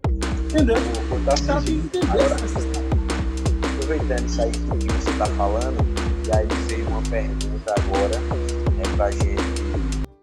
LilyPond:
<<
  \new Staff \with { instrumentName = "808-style bass" } { \clef bass \time 4/4 \key bes \dorian \tempo 4 = 167 c,4. c,4. bes,,4~ | bes,,4 r8 c,4. c,4 | c,4. c,4. bes,,4~ | bes,,4 c,4. c,4. |
des,4. des,4. aes,,4~ | aes,,4 r8 des,4. des,4 | des,4. des,4. aes,,4 | }
  \new DrumStaff \with { instrumentName = "Drums" } \drummode { \time 4/4 bd8 <hh sn>16 bd16 r16 hh16 <hh bd>8 sn8 hh8 r8 hh8 | r8 hh8 r16 hh16 <hh bd sn>8 sn8 hh8 r8 hh8 | bd8 <hh sn>16 bd16 r16 hh16 <hh bd>8 sn8 hh8 r8 hh8 | r8 hh8 r16 hh16 <hh bd sn>8 sn8 hh8 r8 hh8 |
bd8 <hh sn>16 bd16 r16 hh16 <hh bd>8 sn8 hh8 r8 hh8 | r8 hh8 r16 hh16 <hh bd sn>8 sn8 hh8 r8 hh8 | bd8 <hh sn>16 bd16 r16 hh16 <hh bd>8 sn8 hh8 r8 hh8 | }
>>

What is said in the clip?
Entendeu? O, o, o cara tem que entender Agora, essa necessidade. Aproveitando isso aí, tudo que você está falando, e aí me veio uma pergunta agora, né, para a gente